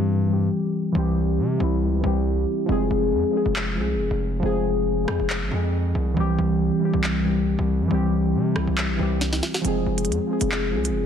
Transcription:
0.00 0.49 G2 loud
0.00 0.27 E3 loud
0.00 0.29 G3 medium
0.00 0.31 C4 loud
0.00 0.33 G4 loud
0.27 0.89 E3 medium
0.27 0.90 G3 medium
0.27 0.91 C4 medium
0.33 0.92 G4 medium
0.92 1.40 C2 loud
0.92 1.54 E3 loud
0.92 1.55 G3 loud
0.92 1.56 C4 loud
0.98 1.57 G4 loud
1.38 1.59 C3 loud
1.57 1.83 C2 loud
1.57 1.99 E3 medium
1.57 2.00 G3 medium
1.57 2.01 C4 medium
1.63 2.02 E4 medium
1.82 2.03 C#2 loud
2.01 2.45 C2 loud
2.01 2.63 E3 medium
2.01 2.64 G3 medium
2.01 2.65 C4 medium
2.07 2.66 G4 loud
2.66 2.90 F1 loud
2.66 3.28 F3 loud
2.66 3.29 G#3 loud
2.66 3.30 C4 loud
2.72 3.31 G#4 loud
2.91 3.14 F1 loud
3.12 3.23 F2 loud
3.31 3.73 F3 medium
3.31 3.74 G#3 medium
3.31 3.75 C4 medium
3.37 3.76 G#4 loud
3.46 3.79 F1 loud
3.56 clap loud
3.75 3.96 C2 loud
3.75 4.37 F3 medium
3.75 4.38 G#3 medium
3.75 4.39 C4 medium
3.81 4.40 G#4 medium
3.94 4.10 F1 loud
4.11 4.42 F1 loud
4.39 5.05 F1 loud
4.39 5.02 F3 loud
4.39 5.03 G#3 loud
4.39 5.04 C4 loud
4.45 5.05 G#4 loud
5.05 5.19 F2 loud
5.05 5.47 F3 medium
5.05 5.48 G#3 medium
5.05 5.49 C4 medium
5.05 cross-stick loud
5.11 5.50 G#4 loud
5.20 5.43 F1 loud
5.30 clap loud
5.41 5.51 G#1 loud
5.49 5.93 F2 loud
5.49 6.11 F3 medium
5.49 6.12 G#3 medium
5.49 6.13 C4 medium
5.55 6.14 G#4 medium
5.95 6.16 C2 loud
6.14 6.38 C2 loud
6.14 6.76 E3 loud
6.14 6.77 G3 medium
6.14 6.78 C4 loud
6.20 6.79 G4 loud
6.38 6.70 C2 loud
6.79 7.21 E3 medium
6.79 7.22 G3 medium
6.79 7.23 C4 medium
6.85 7.24 G4 loud
6.93 7.56 C2 loud
7.04 clap loud
7.23 7.85 E3 medium
7.23 7.86 G3 medium
7.23 7.87 C4 medium
7.29 7.88 G4 loud
7.59 7.82 C2 loud
7.80 7.90 G2 loud
7.88 8.36 C2 loud
7.88 8.50 E3 loud
7.88 8.51 G3 loud
7.88 8.52 C4 loud
7.94 8.53 G4 loud
8.34 8.55 C3 loud
8.53 8.67 C2 loud
8.53 8.95 E3 medium
8.53 8.96 G3 medium
8.53 8.97 C4 medium
8.53 cross-stick loud
8.59 8.98 E4 loud
8.67 8.91 C2 loud
8.78 clap loud
8.89 8.99 A#1 loud
8.96 9.41 C2 loud
8.96 9.59 E3 medium
8.96 9.60 G3 medium
8.96 9.61 C4 medium
9.02 9.62 G4 loud
9.21 snare medium
9.33 snare medium
9.43 snare medium
9.54 snare medium
9.61 9.85 F1 loud
9.61 10.24 F3 loud
9.61 10.25 G#3 loud
9.61 10.26 C4 loud
9.61 closed hi-hat medium
9.67 10.27 G#4 loud
9.86 10.10 F1 loud
9.98 closed hi-hat medium
10.05 10.19 F2 loud
10.05 closed hi-hat medium
10.12 closed hi-hat soft
10.27 10.69 F3 medium
10.27 10.70 G#3 medium
10.27 10.71 C4 medium
10.33 10.72 G#4 medium
10.41 10.75 F1 loud
10.41 closed hi-hat medium
10.52 clap loud
10.71 10.91 C2 loud
10.71 11.05 F3 medium
10.71 11.05 G#3 medium
10.71 11.05 C4 medium
10.77 11.05 G#4 medium
10.85 closed hi-hat medium
10.90 11.05 F1 loud

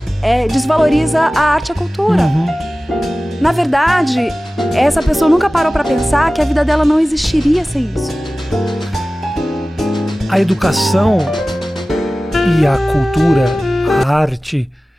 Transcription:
0.06 0.48 G1 medium
0.06 ride medium
0.49 0.90 A1 loud
0.49 1.17 G5 medium
0.49 hi-hat pedal medium
0.49 ride medium
0.77 1.31 D#3 medium
0.77 1.31 A#3 medium
0.77 1.31 C4 medium
0.77 1.31 G4 medium
0.77 kick soft
0.77 ride medium
0.91 1.18 A#1 medium
0.91 ride medium
1.19 1.34 A5 loud
1.19 muted upright bass stroke soft
1.33 1.60 C2 medium
1.33 1.74 A#5 medium
1.33 snare soft
1.33 hi-hat pedal medium
1.33 ride medium
1.62 muted upright bass stroke soft
1.62 kick medium
1.62 ride soft
1.75 2.17 G2 medium
1.75 ride medium
2.17 2.59 D#2 loud
2.17 2.47 G5 medium
2.17 hi-hat pedal medium
2.17 ride medium
2.46 2.86 F5 loud
2.46 ride soft
2.60 3.01 D2 medium
2.60 ride medium
2.89 3.42 F3 medium
2.89 3.42 A3 medium
2.89 3.42 A#3 medium
2.89 3.43 G4 medium
2.89 3.42 F5 loud
3.02 3.43 F2 medium
3.02 hi-hat pedal medium
3.02 ride medium
3.31 ride soft
3.44 3.71 A#2 medium
3.44 ride medium
3.73 muted upright bass stroke soft
3.86 4.28 A2 medium
3.86 4.16 G5 medium
3.86 hi-hat pedal medium
3.86 ride medium
4.16 4.55 F5 loud
4.16 ride soft
4.29 4.70 G2 medium
4.29 ride medium
4.44 snare soft
4.57 5.11 F3 medium
4.57 5.11 A3 medium
4.57 5.11 A#3 medium
4.57 5.11 G4 medium
4.57 5.10 F5 medium
4.57 snare soft
4.71 4.98 F2 medium
4.71 hi-hat pedal medium
4.71 ride medium
5.00 muted upright bass stroke soft
5.00 snare medium
5.00 ride medium
5.13 5.55 D#2 medium
5.13 5.39 D#3 medium
5.13 5.39 A#3 medium
5.13 5.39 C#4 medium
5.13 5.39 G4 medium
5.13 ride medium
5.55 5.82 C#2 loud
5.55 5.84 G5 medium
5.55 hi-hat pedal medium
5.55 ride medium
5.84 6.38 D#3 medium
5.84 6.38 A#3 medium
5.84 6.38 C#4 medium
5.84 6.38 G4 medium
5.84 6.24 F5 medium
5.84 muted upright bass stroke soft
5.84 snare medium
5.84 ride soft
5.98 6.24 A#1 medium
5.98 snare soft
5.98 ride medium
6.26 6.79 F5 medium
6.26 muted upright bass stroke soft
6.26 kick medium
6.40 6.81 C2 medium
6.40 hi-hat pedal medium
6.40 ride medium
6.69 snare soft
6.69 ride medium
6.82 7.23 D2 medium
6.82 ride medium
7.24 7.65 A1 loud
7.24 hi-hat pedal medium
7.24 ride medium
7.39 snare soft
7.53 snare soft
7.53 ride soft
7.67 8.08 A#1 medium
7.67 ride medium
7.95 8.49 D#3 medium
7.95 8.49 C4 medium
7.95 8.49 D4 medium
7.95 8.49 F#4 medium
7.95 kick medium
8.09 8.50 C2 medium
8.09 hi-hat pedal medium
8.09 ride medium
8.24 snare soft
8.37 snare medium
8.37 ride medium
8.50 8.92 G2 medium
8.50 8.77 G3 medium
8.50 8.77 A#3 medium
8.50 8.77 F4 medium
8.50 8.78 A4 medium
8.50 8.92 F5 medium
8.50 ride medium
8.66 snare soft
8.80 snare medium
8.93 9.34 F2 loud
8.93 9.22 A5 loud
8.93 hi-hat pedal medium
8.93 ride medium
9.22 9.62 G#5 medium
9.22 ride medium
9.36 9.77 E2 medium
9.36 9.62 E3 medium
9.36 9.62 C4 medium
9.36 9.62 D4 medium
9.36 9.62 G#4 medium
9.36 ride medium
9.78 10.19 G#2 medium
9.78 10.04 E3 medium
9.78 10.04 C4 medium
9.78 10.04 D4 medium
9.78 10.04 G#4 medium
9.78 hi-hat pedal medium
9.78 ride medium
9.93 snare soft
10.07 snare medium
10.07 ride medium
10.20 10.61 A2 medium
10.20 ride medium
10.35 snare soft
10.49 snare medium
10.62 11.04 G2 loud
10.62 11.05 D#3 medium
10.62 11.05 A3 medium
10.62 11.05 C4 medium
10.62 11.05 G4 medium
10.62 hi-hat pedal medium
10.62 ride medium
10.77 10.91 A#5 medium
10.86 10.95 A5 medium
10.91 ride medium
10.97 11.05 G#5 medium
11.05 11.46 F#2 medium
11.05 11.20 F#5 medium
11.18 11.32 F5 medium
11.18 snare medium
11.27 11.37 D5 loud
11.33 snare medium
11.38 11.79 C5 medium
11.47 11.88 F2 medium
11.47 snare medium
11.47 hi-hat pedal medium
11.61 snare medium
11.76 snare loud
11.89 12.31 D2 medium
11.89 12.54 G3 medium
11.89 12.55 A#3 medium
11.89 12.55 D4 medium
11.89 12.55 F4 medium
11.89 12.55 A4 medium
11.89 kick medium
11.89 crash medium
12.32 12.73 A1 medium
12.32 12.64 F4 medium
12.32 hi-hat pedal medium
12.32 ride medium
12.60 13.18 G4 medium
12.60 ride soft
12.74 13.15 A#1 medium
12.74 ride medium
13.16 13.57 A1 medium
13.16 13.63 G4 medium
13.16 hi-hat pedal medium
13.16 ride medium
13.45 snare medium
13.45 ride medium
13.58 14.00 A#1 medium
13.58 13.89 F4 medium
13.58 ride medium
13.87 14.00 G3 medium
13.87 14.00 A#3 medium
13.87 14.00 D4 medium
13.87 14.00 F4 medium
13.87 14.03 G4 medium
13.87 14.00 A4 medium
13.87 ride soft

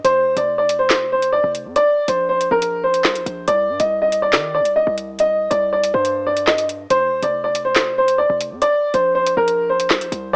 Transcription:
0.05 0.28 F1 loud
0.05 0.35 C5 loud
0.05 closed hi-hat medium
0.26 0.36 D#1 loud
0.37 1.40 F1 loud
0.37 0.55 D5 medium
0.37 closed hi-hat medium
0.58 0.76 D5 medium
0.69 closed hi-hat medium
0.79 1.10 C5 medium
0.90 snare loud
0.90 clap loud
0.90 closed hi-hat medium
1.12 1.29 C5 medium
1.22 closed hi-hat medium
1.33 1.50 D5 medium
1.44 1.67 F1 loud
1.55 closed hi-hat medium
1.65 1.76 F2 loud
1.76 2.06 D5 loud
1.76 closed hi-hat medium
2.08 2.49 A#1 loud
2.08 2.26 C5 medium
2.08 closed hi-hat medium
2.29 2.47 C5 medium
2.41 closed hi-hat medium
2.51 3.06 A#1 loud
2.51 2.82 A#4 medium
2.62 closed hi-hat medium
2.84 3.44 C5 medium
2.94 closed hi-hat medium
3.04 3.17 C2 loud
3.04 snare loud
3.04 clap medium
3.15 3.26 A#1 loud
3.15 closed hi-hat medium
3.26 3.47 A#1 loud
3.26 closed hi-hat medium
3.47 3.71 C2 loud
3.47 3.78 D5 loud
3.47 closed hi-hat medium
3.69 3.79 G2 loud
3.80 4.35 C2 loud
3.80 3.97 D#5 medium
3.80 closed hi-hat medium
4.02 4.19 D#5 medium
4.12 closed hi-hat medium
4.22 4.53 D5 medium
4.33 4.62 D#3 loud
4.33 snare loud
4.33 clap loud
4.33 closed hi-hat medium
4.55 4.72 D5 medium
4.60 4.85 C2 loud
4.65 closed hi-hat medium
4.76 4.93 D#5 medium
4.87 5.49 C2 loud
4.98 closed hi-hat medium
5.19 5.50 D#5 medium
5.19 closed hi-hat medium
5.50 5.92 C2 loud
5.50 5.68 D5 medium
5.50 closed hi-hat medium
5.72 5.90 D5 medium
5.84 closed hi-hat medium
5.94 6.87 G2 loud
5.94 6.24 C5 medium
6.05 closed hi-hat medium
6.27 6.44 D5 medium
6.37 closed hi-hat medium
6.47 6.65 D#5 medium
6.47 snare loud
6.47 clap medium
6.58 closed hi-hat medium
6.69 closed hi-hat medium
6.90 7.13 F1 loud
6.90 7.21 C5 loud
6.90 closed hi-hat medium
7.12 7.22 D#1 loud
7.22 8.26 F1 loud
7.22 7.40 D5 medium
7.22 closed hi-hat medium
7.44 7.61 D5 medium
7.55 closed hi-hat medium
7.65 7.95 C5 medium
7.76 snare loud
7.76 clap loud
7.76 closed hi-hat medium
7.98 8.15 C5 medium
8.08 closed hi-hat medium
8.18 8.36 D5 medium
8.30 8.53 F1 loud
8.41 closed hi-hat medium
8.51 8.61 F2 medium
8.62 8.92 D5 loud
8.62 closed hi-hat medium
8.94 9.35 A#1 loud
8.94 9.11 C5 medium
8.94 closed hi-hat medium
9.15 9.32 C5 medium
9.26 closed hi-hat medium
9.37 9.92 A#1 loud
9.37 9.67 A#4 medium
9.48 closed hi-hat medium
9.69 10.30 C5 medium
9.80 closed hi-hat medium
9.90 10.03 C2 loud
9.90 snare loud
9.90 clap medium
10.01 10.11 A#1 loud
10.01 closed hi-hat medium
10.12 10.33 C2 loud
10.12 closed hi-hat medium

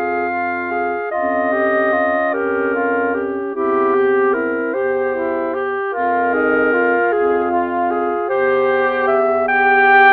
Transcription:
0.00 0.97 F2 soft
0.00 1.07 F4 soft
0.00 0.28 G#4 soft
0.00 1.11 F5 soft
0.29 0.72 F4 soft
0.71 1.11 G#4 soft
1.11 2.19 F2 soft
1.11 3.51 C#4 soft
1.11 1.54 F4 soft
1.11 2.35 D#5 medium
1.52 1.94 G4 soft
1.92 2.35 F4 soft
2.33 3.40 F2 soft
2.33 2.74 G4 soft
2.33 3.37 A#4 medium
2.74 3.16 F4 soft
3.14 3.54 G4 soft
3.54 4.60 E2 soft
3.54 4.76 C4 soft
3.54 3.96 E4 soft
3.54 4.35 G4 medium
3.94 4.36 G4 soft
4.33 4.76 E4 soft
4.33 4.75 A#4 medium
4.73 5.79 E2 soft
4.73 5.66 G4 soft
4.73 5.14 G4 soft
4.73 5.66 C5 medium
5.15 5.56 E4 soft
5.54 5.93 G4 soft
5.93 6.98 F2 soft
5.93 6.35 F4 soft
5.93 7.14 A#4 medium
6.33 6.73 D#4 soft
6.33 6.75 G#4 soft
6.73 7.14 F4 soft
6.73 8.30 F4 medium
7.12 8.15 F2 soft
7.12 7.50 G#4 soft
7.12 7.51 G#4 medium
7.51 7.92 F4 soft
7.90 8.29 G#4 soft
8.28 10.12 E2 medium
8.28 9.48 G4 medium
8.28 9.32 G4 soft
8.28 9.04 C5 medium
9.08 9.47 E5 medium
9.48 10.12 G4 soft
9.48 10.12 G5 medium

